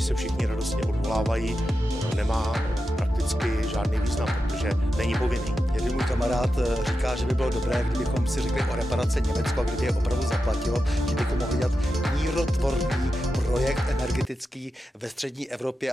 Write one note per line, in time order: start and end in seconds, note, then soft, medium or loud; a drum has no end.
0.00 2.09 C3 medium
0.00 0.35 F3 medium
0.00 7.26 A3 medium
0.00 0.35 F4 medium
0.00 0.31 A4 loud
0.00 2.09 A4 medium
0.07 0.15 F1 medium
0.07 0.14 A4 loud
0.18 0.22 C4 medium
0.18 open hi-hat medium
0.29 0.36 C2 medium
0.29 0.39 C5 medium
0.29 closed hi-hat medium
0.39 2.10 E3 medium
0.39 0.44 C4 medium
0.39 2.10 E4 medium
0.39 0.47 C5 loud
0.39 kick loud
0.39 closed hi-hat medium
0.50 0.58 A1 medium
0.50 0.58 E4 medium
0.50 0.60 A4 loud
0.61 0.69 A1 loud
0.61 0.68 C4 medium
0.61 0.69 E4 medium
0.61 open hi-hat loud
0.72 0.80 A1 medium
0.72 0.82 C5 loud
0.72 0.80 C5 medium
0.72 closed hi-hat medium
0.82 0.93 C4 loud
0.82 0.90 E4 medium
0.82 kick loud
0.82 closed hi-hat medium
0.93 1.01 A2 medium
0.93 1.01 E4 medium
0.93 1.00 A4 loud
1.04 1.08 C4 loud
1.04 1.12 D5 medium
1.04 open hi-hat medium
1.15 1.23 A1 medium
1.15 1.23 E4 medium
1.15 1.25 C5 medium
1.15 closed hi-hat medium
1.26 1.36 C4 medium
1.26 1.34 C5 medium
1.26 kick loud
1.26 closed hi-hat medium
1.26 reverse cymbal medium
1.36 1.44 A1 medium
1.36 1.44 E4 medium
1.36 1.47 A4 medium
1.47 1.55 A1 medium
1.47 1.54 C4 medium
1.47 2.04 A4 loud
1.47 open hi-hat loud
1.58 1.66 A1 medium
1.58 1.68 C5 loud
1.58 closed hi-hat medium
1.69 1.79 C4 loud
1.69 kick loud
1.69 closed hi-hat medium
1.80 1.88 A2 medium
1.80 1.86 A4 loud
1.90 1.95 C4 loud
1.90 open hi-hat medium
2.01 2.09 A2 medium
2.01 2.11 C5 medium
2.01 closed hi-hat medium
2.12 5.54 D3 medium
2.12 7.26 F3 medium
2.12 2.16 D4 medium
2.12 5.54 E4 medium
2.12 7.26 F4 medium
2.12 2.20 E5 loud
2.12 kick loud
2.12 closed hi-hat medium
2.12 crash medium
2.23 2.31 D2 medium
2.23 2.33 F4 loud
2.23 2.31 A4 medium
2.34 2.41 D2 loud
2.34 2.40 D4 medium
2.34 2.41 A4 medium
2.34 open hi-hat loud
2.44 2.52 D2 medium
2.44 2.55 A4 loud
2.44 2.52 E5 medium
2.44 closed hi-hat medium
2.55 2.65 D4 loud
2.55 2.63 A4 medium
2.55 kick loud
2.55 clap loud
2.55 closed hi-hat medium
2.66 2.74 D1 medium
2.66 2.73 F4 loud
2.66 2.74 A4 medium
2.77 2.81 D4 loud
2.77 2.85 F5 medium
2.77 open hi-hat medium
2.88 2.95 D2 medium
2.88 2.98 A4 medium
2.88 2.95 A4 medium
2.88 closed hi-hat medium
2.98 3.09 D4 medium
2.98 3.06 E5 medium
2.98 kick loud
2.98 closed hi-hat medium
3.09 3.17 D2 medium
3.09 3.19 F4 medium
3.09 3.17 A4 medium
3.20 3.28 D2 loud
3.20 3.27 D4 medium
3.20 3.76 D5 loud
3.20 open hi-hat loud
3.31 3.39 D2 medium
3.31 3.41 A4 loud
3.31 closed hi-hat medium
3.41 3.52 D4 loud
3.41 kick loud
3.41 clap loud
3.41 closed hi-hat medium
3.52 3.60 D2 medium
3.52 3.59 F4 loud
3.63 3.67 D4 medium
3.63 open hi-hat medium
3.74 3.82 A1 medium
3.74 3.84 A4 medium
3.74 closed hi-hat medium
3.85 3.89 D4 medium
3.85 3.93 D5 loud
3.85 kick loud
3.85 closed hi-hat medium
3.96 4.03 D2 medium
3.96 4.03 D4 medium
3.96 4.06 F4 loud
3.96 clap soft
4.06 4.14 D2 loud
4.06 4.14 D4 medium
4.06 4.13 D4 medium
4.06 open hi-hat loud
4.17 4.25 D2 medium
4.17 4.27 A4 loud
4.17 4.25 D5 loud
4.17 closed hi-hat medium
4.28 4.38 D4 loud
4.28 4.36 D4 medium
4.28 kick loud
4.28 clap loud
4.28 closed hi-hat medium
4.39 4.46 D1 medium
4.39 4.46 D4 medium
4.39 4.46 F4 loud
4.49 4.54 D4 loud
4.49 4.57 E5 medium
4.49 open hi-hat loud
4.60 4.68 D2 medium
4.60 4.68 D4 medium
4.60 4.70 A4 medium
4.60 closed hi-hat medium
4.71 4.81 D4 medium
4.71 4.79 D5 medium
4.71 kick loud
4.71 closed hi-hat medium
4.82 4.90 D2 medium
4.82 4.90 D4 medium
4.82 4.92 F4 medium
4.93 5.00 D2 medium
4.93 4.99 D4 medium
4.93 5.49 C5 loud
4.93 open hi-hat loud
5.03 5.11 D2 medium
5.03 5.14 A4 loud
5.03 closed hi-hat medium
5.14 5.24 D4 loud
5.14 kick loud
5.14 clap loud
5.14 closed hi-hat medium
5.25 5.33 D2 medium
5.25 5.32 F4 loud
5.36 5.40 D4 loud
5.36 open hi-hat medium
5.47 5.54 A1 medium
5.47 5.57 A4 medium
5.47 closed hi-hat medium
5.57 7.28 C3 medium
5.57 5.61 C4 medium
5.57 8.99 A4 medium
5.57 5.65 C5 loud
5.57 kick loud
5.57 closed hi-hat medium
5.68 5.76 F1 medium
5.68 5.76 F4 medium
5.68 5.78 A4 loud
5.79 5.87 F1 medium
5.79 5.86 C4 medium
5.79 5.87 F4 medium
5.79 open hi-hat loud
5.90 5.98 F1 medium
5.90 6.00 C5 loud
5.90 5.98 C5 loud
5.90 closed hi-hat medium
6.01 6.11 C4 loud
6.01 6.08 F4 medium
6.01 kick loud
6.01 clap loud
6.01 closed hi-hat medium
6.11 6.19 F2 medium
6.11 6.19 F4 medium
6.11 6.18 A4 loud
6.22 6.26 C4 loud
6.22 6.30 D5 medium
6.22 open hi-hat loud
6.33 6.41 F1 medium
6.33 6.41 F4 medium
6.33 6.43 C5 medium
6.33 closed hi-hat medium
6.44 6.54 C4 medium
6.44 6.51 C5 medium
6.44 kick loud
6.44 closed hi-hat medium
6.54 6.62 F1 medium
6.54 6.62 F4 medium
6.54 6.65 A4 medium
6.65 6.73 F1 medium
6.65 6.72 C4 medium
6.65 7.21 A4 loud
6.65 open hi-hat loud
6.76 6.84 F1 medium
6.76 6.86 C5 loud
6.76 closed hi-hat medium
6.87 6.97 C4 loud
6.87 kick loud
6.87 clap loud
6.87 closed hi-hat medium
6.98 7.05 F1 medium
6.98 7.05 A4 loud
7.09 7.13 C4 medium
7.09 open hi-hat medium
7.19 7.27 C2 medium
7.19 7.29 C5 medium
7.19 closed hi-hat medium
7.30 9.01 C3 medium
7.30 9.01 E3 medium
7.30 14.25 A3 medium
7.30 7.34 C4 medium
7.30 12.44 E4 medium
7.30 7.38 E5 medium
7.30 kick loud
7.30 closed hi-hat medium
7.41 7.49 A1 medium
7.41 7.49 A4 medium
7.41 7.51 A4 loud
7.41 clap soft
7.52 7.59 A1 loud
7.52 7.58 C4 medium
7.52 7.59 A4 medium
7.52 open hi-hat loud
7.62 7.70 A1 medium
7.62 7.73 C5 loud
7.62 7.70 E5 loud
7.62 closed hi-hat medium
7.73 7.83 C4 loud
7.73 7.81 A4 medium
7.73 kick loud
7.73 clap loud
7.73 closed hi-hat medium
7.84 7.92 A2 medium
7.84 7.91 A4 loud
7.84 7.92 A4 medium
7.95 7.99 C4 loud
7.95 8.03 D5 medium
7.95 open hi-hat loud
8.06 8.13 A1 medium
8.06 8.13 A4 medium
8.06 8.16 C5 medium
8.06 closed hi-hat medium
8.16 8.27 C4 medium
8.16 8.24 C5 medium
8.16 kick loud
8.16 closed hi-hat medium
8.27 8.35 A1 medium
8.27 8.37 A4 medium
8.27 8.35 A4 medium
8.38 8.46 A1 loud
8.38 8.45 C4 medium
8.38 8.94 A4 loud
8.38 open hi-hat loud
8.49 8.57 A1 medium
8.49 8.59 C5 loud
8.49 closed hi-hat medium
8.59 8.70 C4 loud
8.59 kick loud
8.59 clap loud
8.59 closed hi-hat medium
8.70 8.78 A1 medium
8.70 8.77 A4 loud
8.81 8.85 C4 loud
8.81 open hi-hat loud
8.92 9.00 E2 medium
8.92 9.02 C5 medium
8.92 closed hi-hat medium
9.03 12.45 D3 medium
9.03 14.17 F3 medium
9.03 9.07 D4 medium
9.03 14.17 F4 medium
9.03 9.10 E5 loud
9.03 kick loud
9.03 closed hi-hat medium
9.03 tambourine medium
9.13 9.21 D2 medium
9.13 9.18 A4 loud
9.13 9.21 A4 medium
9.13 tambourine soft
9.24 9.32 D2 loud
9.24 9.31 D4 medium
9.24 9.32 A4 medium
9.24 open hi-hat loud
9.35 9.43 D2 medium
9.35 9.45 A4 loud
9.35 9.43 E5 loud
9.35 closed hi-hat medium
9.35 mid tom medium
9.35 tambourine medium
9.46 9.56 D4 loud
9.46 9.54 A4 medium
9.46 kick loud
9.46 clap loud
9.46 closed hi-hat medium
9.46 tambourine medium
9.57 9.64 D1 medium
9.57 9.63 F4 loud
9.57 9.64 A4 medium
9.57 tambourine soft
9.67 9.72 D4 loud
9.67 9.75 F5 medium
9.67 open hi-hat loud
9.78 9.86 D2 medium
9.78 9.88 A4 medium
9.78 9.86 A4 medium
9.78 closed hi-hat medium
9.78 tambourine medium
9.89 9.99 D4 medium
9.89 9.97 E5 medium
9.89 kick loud
9.89 closed hi-hat medium
9.89 tambourine medium
10.00 10.08 D2 medium
10.00 10.10 F4 medium
10.00 10.08 A4 medium
10.00 tambourine soft
10.11 10.18 D2 loud
10.11 10.17 D4 medium
10.11 10.67 D5 loud
10.11 open hi-hat loud
10.21 10.29 D2 medium
10.21 10.32 A4 loud
10.21 closed hi-hat medium
10.21 tambourine medium
10.32 10.42 D4 loud
10.32 kick loud
10.32 clap loud
10.32 closed hi-hat medium
10.32 tambourine medium
10.43 10.51 D2 medium
10.43 10.50 F4 loud
10.43 tambourine soft
10.54 10.58 D4 medium
10.54 open hi-hat medium
10.65 10.72 A1 medium
10.65 10.75 A4 medium
10.65 closed hi-hat medium
10.65 mid tom medium
10.65 tambourine medium
10.75 10.80 D4 medium
10.75 10.83 D5 loud
10.75 kick loud
10.75 closed hi-hat medium
10.75 tambourine medium
10.86 10.94 D2 medium
10.86 10.94 D4 medium
10.86 10.90 A4 loud
10.86 clap soft
10.86 tambourine soft
10.97 11.05 D2 loud
10.97 11.05 D4 medium
10.97 11.04 D4 medium
10.97 open hi-hat loud
11.08 11.16 D2 medium
11.08 11.18 A4 loud
11.08 11.15 D5 loud
11.08 closed hi-hat medium
11.08 mid tom medium
11.08 tambourine medium
11.19 11.26 D4 medium
11.19 11.29 D4 loud
11.19 kick loud
11.19 clap loud
11.19 closed hi-hat medium
11.19 tambourine medium
11.29 11.37 D1 medium
11.29 11.37 D4 medium
11.29 11.36 F4 loud
11.29 mid tom medium
11.29 tambourine soft
11.40 11.44 D4 medium
11.40 11.48 E5 medium
11.40 open hi-hat medium
11.51 11.59 D2 medium
11.51 11.59 D4 medium
11.51 11.61 A4 medium
11.51 closed hi-hat medium
11.51 tambourine medium
11.62 11.72 D4 medium
11.62 11.69 D5 medium
11.62 kick loud
11.62 closed hi-hat medium
11.62 tambourine medium
11.72 11.80 D2 medium
11.72 11.80 D4 medium
11.72 11.83 F4 medium
11.72 tambourine soft
11.83 11.91 D2 loud
11.83 11.90 D4 medium
11.83 12.39 C5 loud
11.83 open hi-hat loud
11.94 12.02 D2 medium
11.94 12.04 A4 loud
11.94 closed hi-hat medium
11.94 tambourine medium
12.05 12.15 D4 loud
12.05 kick loud
12.05 clap loud
12.05 closed hi-hat medium
12.05 tambourine medium
12.16 12.23 D2 medium
12.16 12.22 F4 loud
12.16 tambourine soft
12.27 12.31 D4 loud
12.27 open hi-hat medium
12.37 12.45 A1 medium
12.37 12.48 A4 medium
12.37 closed hi-hat medium
12.37 tambourine medium
12.48 14.19 C3 medium
12.48 12.52 C4 medium
12.48 14.19 A4 medium
12.48 12.56 C5 loud
12.48 kick loud
12.48 closed hi-hat medium
12.48 tambourine medium
12.59 12.67 F1 medium
12.59 12.67 F4 medium
12.59 12.63 C5 loud
12.59 tambourine soft
12.70 12.77 F1 loud
12.70 12.76 C4 medium
12.70 12.77 F4 medium
12.70 open hi-hat loud
12.80 12.88 F1 medium
12.80 12.91 C5 loud
12.80 12.88 C5 loud
12.80 closed hi-hat medium
12.80 mid tom medium
12.80 tambourine medium
12.91 13.01 C4 loud
12.91 12.99 F4 medium
12.91 kick loud
12.91 clap loud
12.91 closed hi-hat medium
12.91 tambourine medium
13.02 13.10 F2 medium
13.02 13.10 F4 medium
13.02 13.09 A4 loud
13.02 tambourine soft
13.13 13.17 C4 loud
13.13 13.21 D5 medium
13.13 open hi-hat medium
13.24 13.31 F1 medium
13.24 13.31 F4 medium
13.24 13.34 C5 medium
13.24 closed hi-hat medium
13.24 tambourine medium
13.34 13.45 C4 medium
13.34 13.42 C5 medium
13.34 kick loud
13.34 closed hi-hat medium
13.34 tambourine medium
13.45 13.53 F1 medium
13.45 13.53 F4 medium
13.45 13.55 A4 medium
13.45 tambourine soft
13.56 13.64 F1 medium
13.56 13.63 C4 medium
13.56 14.12 A4 loud
13.56 open hi-hat loud
13.67 13.75 F1 medium
13.67 13.77 C5 loud
13.67 closed hi-hat medium
13.67 tambourine medium
13.77 13.88 C4 loud
13.77 kick loud
13.77 clap loud
13.77 closed hi-hat medium
13.77 tambourine medium
13.88 13.96 F1 medium
13.88 13.95 A4 loud
13.88 tambourine soft
13.99 14.03 C4 loud
13.99 open hi-hat medium
14.10 14.18 C2 medium
14.10 14.20 C5 medium
14.10 closed hi-hat medium
14.10 mid tom medium
14.10 tambourine medium
14.21 14.25 C3 medium
14.21 14.25 E3 medium
14.21 14.25 C4 medium
14.21 14.25 E4 medium
14.21 14.25 A4 medium
14.21 14.25 C5 loud
14.21 kick loud
14.21 closed hi-hat medium
14.21 tambourine medium